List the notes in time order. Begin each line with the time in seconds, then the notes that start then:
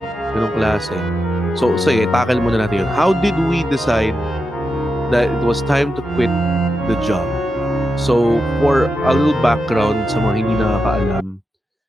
Already playing: F5
0.14 C#2 C#3 G#4 F5
0.32 D#5
0.50 D#2 D#3 C#5
0.69 B4
0.86 F2 F3 B4
1.23 A#4
1.41 G#4
1.58 F#2 F#3 F#4 A#4
1.95 A#4
2.31 A#1 A#2 F4 C#5
2.49 F#4
2.67 C2 C3 G#4 F5
2.86 F#4
3.03 C#2 C#3 F4
3.21 F#4
3.40 G#4
3.58 A#4
3.76 D#2 D#3 C5 D#5
3.95 A#4
4.14 G#4 C5
4.33 F#4
4.51 C#2 C#3 F4 A#4
4.70 D#4
4.89 F4
5.08 F#4
5.27 F4
5.65 G#4
5.84 F#4
6.02 F2 F3 F4 F5
6.22 D#4
6.40 C#4
6.59 C4
6.77 A#1 A#2 C#4 C#5
6.96 D#4
7.14 C2 C3 F4
7.32 F#4
7.50 C#2 C#3 F4
7.68 D#4
7.87 C#4
8.05 F4
8.23 D#2 D#3 D#4 C5
8.41 C#4
8.59 D#4
8.77 F4
8.95 F2 F3 A4 C5
9.32 D#2 D#3 A#4
9.50 C5
9.68 C#2 C#3 A4 F5
9.86 F4
10.05 C2 C3 D#4
10.23 F#4
10.41 A#1 A#2 F4 C#5
10.77 F#4
10.95 G#4
11.13 C2 C3 G4 F5